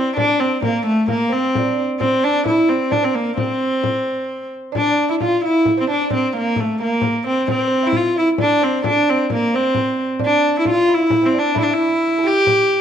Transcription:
Already playing: viola da gamba C4, lute C4
0.17 lute D4, viola da gamba D4, frame drum
0.24 lute D4
0.29 lute D4
0.39 lute C4, viola da gamba C4
0.62 lute A#3, viola da gamba A#3, frame drum
0.85 lute A3, viola da gamba A3
1.08 lute A#3, viola da gamba A#3, frame drum
1.29 lute C4, viola da gamba C4, frame drum
1.55 lute D4, frame drum
2.00 lute C4, viola da gamba C4, frame drum
2.24 lute D4, viola da gamba D4
2.44 lute E4, viola da gamba E4, frame drum
2.68 lute C4, viola da gamba C4, frame drum
2.91 lute D4, viola da gamba D4, frame drum
3.03 lute C4, viola da gamba C4
3.14 lute A#3, viola da gamba A#3
3.37 lute C4, viola da gamba C4, frame drum
3.84 frame drum
4.72 lute D4, frame drum
4.77 viola da gamba D4
4.82 lute D4
4.92 lute D4
5.09 lute E4, viola da gamba E4
5.20 lute F4, viola da gamba F4, frame drum
5.44 lute E4, viola da gamba E4
5.65 frame drum
5.77 lute C4, viola da gamba C4
5.87 lute D4, viola da gamba D4, frame drum
6.10 lute C4, frame drum
6.14 viola da gamba C4
6.33 lute A#3
6.37 viola da gamba A#3
6.56 lute A3, frame drum
6.60 viola da gamba A3
6.80 lute A#3, viola da gamba A#3
7.01 lute A#3, frame drum
7.25 lute C4, viola da gamba C4, frame drum
7.48 lute C4, viola da gamba C4, frame drum
7.58 lute C4
7.67 lute C4
7.83 lute E4
7.87 viola da gamba E4
7.93 lute F4, viola da gamba F4, frame drum
8.16 lute E4, viola da gamba E4
8.38 lute D4, viola da gamba D4, frame drum
8.61 lute C4, viola da gamba C4
8.84 lute D4, viola da gamba D4, frame drum
9.10 viola da gamba C4
9.30 lute A#3, frame drum
9.34 viola da gamba A#3
9.54 lute C4, viola da gamba C4
9.75 frame drum
9.80 lute C4
10.19 lute D4, frame drum
10.25 viola da gamba D4
10.59 viola da gamba E4
10.65 lute F4, frame drum
10.71 viola da gamba F4
10.88 lute E4
10.94 viola da gamba E4
11.00 lute E4
11.06 lute E4, frame drum
11.22 lute C4, viola da gamba C4
11.34 lute D4, frame drum
11.39 viola da gamba D4
11.55 lute E4, frame drum
11.59 viola da gamba E4
11.63 viola da gamba D4
11.70 lute E4, viola da gamba E4
12.18 lute A4
12.23 lute G4, viola da gamba G4
12.47 frame drum
12.70 frame drum

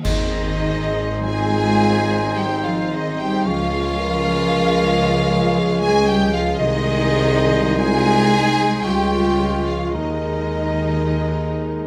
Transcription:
0.04 double bass section G#1, tuba G#1, timpani G#2, cello section D#3, bassoon G#3, viola section C4 G#4, violin section D#4 D#5, clarinet D#4, cor anglais C5, flute section D#5, concert bass drum, crash
1.23 cello section G#3, french horn section F4, violin section G#4 G#5, flute section G#5
2.36 cello section G3, french horn section D#4, violin section G4 G5, flute section G5
2.64 cello section F3, violin section F4 F5, flute section F5
2.92 cello section D#3, violin section D#4 D#5, flute section D#5
3.19 cello section G3, violin section G4 G5, flute section G5
3.46 tuba C#2, double bass section C#2, cello section F3, bassoon G#3, viola section G#3 G#4, clarinet C#4, violin section F4 F5, french horn section F4, cor anglais C#5, flute section F5
3.99 french horn section A#4
5.60 french horn section G#4
5.82 cello section G#3, violin section G#4 G#5, flute section G#5
6.07 cello section G3, violin section G4 G5, flute section G5
6.33 cello section F3, violin section F4 F5, flute section F5
6.59 double bass section C2, tuba C2, cello section D#3, viola section G#3 G#4, clarinet D#4, violin section D#4 D#5, french horn section G#4, cor anglais C5, flute section D#5
7.76 cello section G#3, viola section G#3 G#4, french horn section F4, violin section G#4 G#5, flute section G#5
8.33 french horn section D#4
8.84 tuba C#2, double bass section C#2, cello section G3, bassoon G#3, viola section G#3 F4, french horn section F4, clarinet F4, violin section G4 G5, cor anglais C#5, flute section G5
9.67 cello section F3, violin section F4 F5, flute section F5
9.94 tuba D#2, double bass section D#2, timpani D#3, cello section D#3, viola section G#3 D#4, violin section D#4 D#5, clarinet D#4, french horn section A#4, cor anglais A#4, flute section D#5

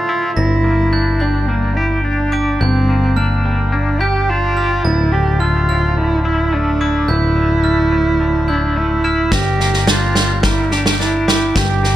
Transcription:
Already playing: clean electric guitar A2 D3 A3, cello F4
0.09 clean electric guitar E4
0.37 picked electric bass G1, clean electric guitar G2, cello E4, glockenspiel A#6
0.64 clean electric guitar A#3
0.93 clean electric guitar D4, glockenspiel G6
1.20 clean electric guitar G3, cello D4, glockenspiel G6
1.49 clean electric guitar A#3, cello A#3
1.76 cello E4, clean electric guitar G4
2.04 cello D4, clean electric guitar D4
2.32 clean electric guitar G4, glockenspiel D6
2.61 picked electric bass G1, clean electric guitar G2, cello C4, glockenspiel G6
2.89 clean electric guitar A#3
3.16 cello A#3, clean electric guitar D4, glockenspiel F6
3.45 clean electric guitar G3
3.72 clean electric guitar A#3, cello D4
4.00 cello G4, clean electric guitar G4, glockenspiel G6
4.29 clean electric guitar D4, cello F4
4.57 clean electric guitar G4, glockenspiel F6
4.85 picked electric bass D1, clean electric guitar D2, cello E4, glockenspiel A6
5.12 clean electric guitar D3, cello G4
5.40 clean electric guitar A3, cello F4, glockenspiel F6
5.69 clean electric guitar A2, glockenspiel F6
5.97 clean electric guitar D3, cello E4
6.25 clean electric guitar E4, cello E4
6.53 clean electric guitar A3, cello D4
6.81 clean electric guitar E4, glockenspiel D6
7.08 picked electric bass D1, clean electric guitar D2, cello E4, glockenspiel G6
7.36 clean electric guitar D3
7.64 clean electric guitar A3, glockenspiel F6
7.92 clean electric guitar A2
8.20 clean electric guitar D3
8.48 cello D4, clean electric guitar E4, glockenspiel G6
8.76 clean electric guitar A3, cello E4
9.04 clean electric guitar E4, glockenspiel F6
9.32 picked electric bass G1, clean electric guitar G2, cello G4, glockenspiel A#6, kick, snare
9.60 clean electric guitar A#3, snare
9.74 snare
9.87 clean electric guitar D4, cello F4, glockenspiel G6, snare
10.15 clean electric guitar G3, glockenspiel G6, snare
10.43 clean electric guitar A#3, cello E4, kick, snare
10.71 cello D4, clean electric guitar G4, snare
10.86 snare
11.00 clean electric guitar D4, cello E4, snare
11.28 clean electric guitar G4, glockenspiel D6, snare
11.55 picked electric bass G1, clean electric guitar G2, cello G4, glockenspiel G6, kick, snare
11.83 clean electric guitar A#3, snare

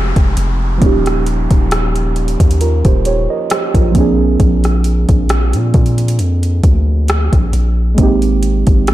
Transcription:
Already playing: 808-style bass F1, synth keys F3 G#3 C4 D#4 G4, downlifter
0.16 808-style bass F1, kick, closed hi-hat
0.37 808-style bass F1, closed hi-hat
0.78 synth keys F3 A#3, closed hi-hat
0.82 808-style bass D#1, synth keys C#4 D#4, kick
0.86 synth keys G4
1.06 cross-stick, closed hi-hat
1.27 closed hi-hat
1.51 808-style bass D#1, kick, closed hi-hat
1.71 cross-stick, closed hi-hat
1.96 closed hi-hat
2.16 closed hi-hat
2.28 closed hi-hat
2.40 808-style bass D#2, kick, closed hi-hat
2.51 closed hi-hat
2.61 synth keys F4 A#4, closed hi-hat
2.85 808-style bass D#1, synth keys G4 C5, kick, closed hi-hat
3.05 synth keys G4 C#5, closed hi-hat
3.30 synth keys A#4 D#5
3.50 synth keys G4 C5, cross-stick, closed hi-hat
3.74 808-style bass A#1, synth keys F4 A#4, kick, closed hi-hat
3.92 synth keys F3 A#3, kick, closed hi-hat
3.96 synth keys C4 D4
4.00 synth keys G#4
4.40 808-style bass A#1, kick, closed hi-hat
4.64 cross-stick, closed hi-hat
4.84 closed hi-hat
5.09 808-style bass A#1, kick, closed hi-hat
5.29 cross-stick, closed hi-hat
5.53 808-style bass A#2, closed hi-hat
5.74 808-style bass A#2, kick, closed hi-hat
5.86 closed hi-hat
5.98 closed hi-hat
6.08 closed hi-hat
6.19 808-style bass F2, closed hi-hat
6.43 closed hi-hat
6.64 808-style bass D2, kick, closed hi-hat
7.08 cross-stick, closed hi-hat
7.33 808-style bass A#1, kick, closed hi-hat
7.53 808-style bass A#1, closed hi-hat
7.95 808-style bass G#1, synth keys G#3 A#3, kick, closed hi-hat
7.99 synth keys C4 D#4
8.03 synth keys G4
8.22 closed hi-hat
8.43 closed hi-hat
8.67 808-style bass G#1, kick, closed hi-hat
8.87 cross-stick, closed hi-hat

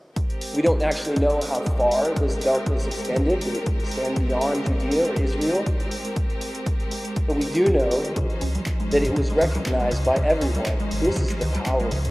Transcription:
0.16 string section G#3 C4 G4 A#4, kick, closed hi-hat
0.30 closed hi-hat
0.41 open hi-hat
0.55 closed hi-hat
0.66 kick, closed hi-hat
0.80 closed hi-hat
0.91 open hi-hat
1.05 closed hi-hat
1.16 kick, closed hi-hat
1.30 closed hi-hat
1.41 open hi-hat
1.55 closed hi-hat
1.66 kick, closed hi-hat
1.80 closed hi-hat
1.91 open hi-hat
2.05 closed hi-hat
2.16 kick, closed hi-hat
2.30 closed hi-hat
2.41 open hi-hat
2.55 closed hi-hat
2.66 kick, closed hi-hat
2.80 closed hi-hat
2.91 open hi-hat
3.05 closed hi-hat
3.16 kick, closed hi-hat
3.30 closed hi-hat
3.41 open hi-hat
3.55 closed hi-hat
3.66 kick, closed hi-hat
3.80 closed hi-hat
3.91 open hi-hat
4.05 closed hi-hat
4.16 kick, closed hi-hat
4.30 closed hi-hat
4.41 open hi-hat
4.55 closed hi-hat
4.66 kick, closed hi-hat
4.80 closed hi-hat
4.91 open hi-hat
5.05 closed hi-hat
5.16 kick, closed hi-hat
5.30 closed hi-hat
5.41 open hi-hat
5.55 closed hi-hat
5.66 kick, closed hi-hat
5.80 closed hi-hat
5.91 open hi-hat
6.05 closed hi-hat
6.16 kick, closed hi-hat
6.30 closed hi-hat
6.41 open hi-hat
6.55 closed hi-hat
6.66 kick, closed hi-hat
6.80 closed hi-hat
6.91 open hi-hat
7.05 closed hi-hat
7.16 kick, closed hi-hat
7.30 closed hi-hat
7.41 open hi-hat
7.55 closed hi-hat
7.66 kick, closed hi-hat
7.80 closed hi-hat
7.91 open hi-hat
8.05 closed hi-hat
8.16 acid bass C#3, string section F3 C#4 D#4 C5, kick, closed hi-hat
8.30 closed hi-hat
8.41 sub bass C#2, acid bass C#4, open hi-hat
8.55 acid bass G3, closed hi-hat
8.66 kick, clap, closed hi-hat
8.80 acid bass G#3, closed hi-hat
8.91 sub bass G#1, open hi-hat
9.05 acid bass C#2, closed hi-hat
9.16 acid bass C#3, kick, closed hi-hat
9.30 acid bass G#3, closed hi-hat
9.41 sub bass C#2, acid bass D#3, open hi-hat
9.55 acid bass G3, closed hi-hat
9.66 acid bass C#4, kick, clap, closed hi-hat
9.80 acid bass G#3, closed hi-hat
9.91 sub bass C#2, acid bass C#3, open hi-hat
10.05 acid bass C#2, closed hi-hat
10.16 acid bass C#3, kick, closed hi-hat
10.30 closed hi-hat
10.41 sub bass C#2, acid bass C#4, open hi-hat
10.55 acid bass G3, closed hi-hat
10.66 kick, clap, closed hi-hat
10.80 acid bass G#3, closed hi-hat
10.91 sub bass G#1, open hi-hat
11.05 acid bass C#2, closed hi-hat
11.16 acid bass C#3, kick, closed hi-hat
11.29 acid bass G#3, clap, closed hi-hat
11.41 sub bass C#2, acid bass D#3, open hi-hat
11.55 acid bass G3, closed hi-hat
11.66 acid bass C#4, kick, clap, closed hi-hat
11.80 acid bass G#3, closed hi-hat
11.91 sub bass C#2, acid bass C#3, open hi-hat
12.05 acid bass C#2, closed hi-hat

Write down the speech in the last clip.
We don't actually know how far this darkness extended. Did it extend beyond Judea or Israel? But we do know that it was recognized by everyone. This is the power of